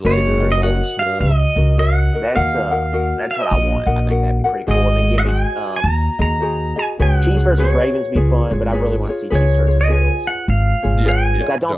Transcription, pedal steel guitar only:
0.06 0.49 C#5 medium
0.52 0.63 D#5 medium
0.63 0.99 F#5 medium
0.99 1.20 F5 medium
1.21 1.79 D#5 medium
1.79 2.35 F#5 medium
2.36 3.30 F5 medium
3.31 4.06 D#5 medium
4.71 5.17 D#5 medium
5.18 5.22 F#5 medium
5.29 5.46 G5 medium
5.46 5.75 G#5 medium
5.76 6.20 A#5 medium
6.22 6.79 A#5 loud
6.79 6.85 G#5 medium
7.02 7.61 F#5 medium
7.60 9.06 C#5 medium
9.35 9.77 C#5 medium
9.81 9.91 D#5 medium
9.93 10.27 G#5 medium
10.27 10.49 F#5 medium
10.50 11.08 F5 medium
11.09 11.58 G#5 medium

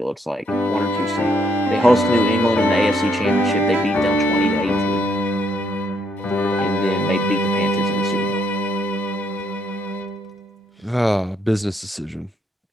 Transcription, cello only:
0.51 0.72 B3 medium
0.73 0.98 D4 medium
0.96 1.22 E4 medium
1.20 1.68 D4 medium
1.67 1.92 C4 medium
1.90 2.35 B3 medium
2.36 2.44 A3 medium
2.58 3.25 C4 medium
3.27 3.51 B3 medium
3.49 3.72 D4 medium
3.73 3.81 E4 medium
3.96 4.46 D4 medium
4.45 4.69 A3 medium
4.70 5.95 G3 medium
6.24 9.98 G3 medium

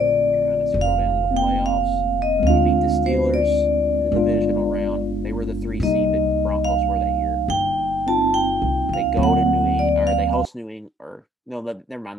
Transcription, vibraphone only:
0.00 0.79 D5 medium
0.81 1.36 F5 medium
1.36 1.62 G5 medium
1.66 2.21 F5 medium
2.22 2.47 D#5 medium
2.47 3.04 F5 medium
3.06 3.29 C5 medium
3.34 4.95 D5 medium
5.83 6.69 D#5 medium
6.64 7.45 F5 medium
7.50 8.08 G5 medium
8.08 8.35 A5 medium
8.34 8.92 G5 medium
8.93 9.20 F5 medium
9.23 9.79 F#5 medium
9.79 10.05 D5 medium
10.07 10.45 F5 medium

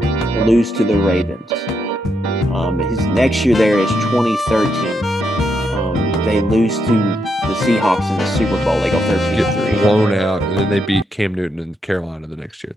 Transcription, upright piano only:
0.04 0.19 G4 medium
0.22 0.39 A#4 medium
0.36 0.40 C#5 medium
0.41 1.48 D5 medium
1.52 1.87 D5 medium
1.89 2.24 A#4 medium
2.25 2.61 G4 medium
2.63 2.78 A#4 medium
2.79 3.34 A#4 medium
5.72 5.76 B4 medium
5.77 5.94 C5 medium
5.97 6.12 G4 medium
6.15 6.32 A4 medium
6.34 6.49 C5 medium
6.51 6.86 G4 medium
6.88 7.23 E4 medium
9.43 9.48 F#5 medium
9.48 9.83 G5 loud
9.85 10.02 D5 medium
10.04 10.20 C#5 medium
10.22 10.40 C5 medium
10.41 10.57 A#4 medium
10.59 10.94 G4 medium
10.91 10.96 F#4 medium
10.96 11.02 G4 medium

